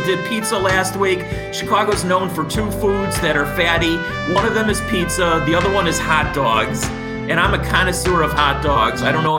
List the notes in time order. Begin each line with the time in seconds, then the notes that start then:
Already playing: A1 A2 E3 G3 C4 G4 C5
0.41 A4
0.58 A1
0.69 A2 E3 G3 C4 G4, kick, clap
1.00 G3 C4 G4 A4
1.30 E3 G3 C4 G4, kick
1.62 A1 G3 C4 G4
1.92 A2 E3 G3 C4 E4 G4, kick, clap
2.23 F1
2.53 G1 G2 D3 G3 B3 D4 G4, kick
2.88 A4
3.03 G1
3.15 G2 D3 G3 B3 D4 G4, kick, clap
3.37 G4
3.45 G3 B3 D4 G4
3.77 G3 B3 D4 G4 B4, kick
4.08 E1 G3 B3 D4 G4 D5
4.39 G2 D3 G3 B3 D4 G4 B4, kick, clap
4.68 F1 F3 A3 C4 G4 D5, kick
5.01 C5
5.48 F1
5.61 F3 A3 C4 G4, kick, clap
5.91 A3 C4 E4 G4
6.22 F3 A3 C4 F4 G4, kick
6.52 F1 A3 C4 G4 A4
6.82 F3 A3 C4 G4 A4, kick, clap
7.14 B1
7.44 C2 C3 E3 G3 B3 G4, kick
7.75 tambourine
7.94 C2
8.06 C3 E3 G3 B3 G4 B4, kick, clap
8.36 G3 B3 G4, tambourine
8.41 A4
8.67 E3 G3 B3 G4, kick
8.72 G4
8.97 B1 G3 B3 G4, tambourine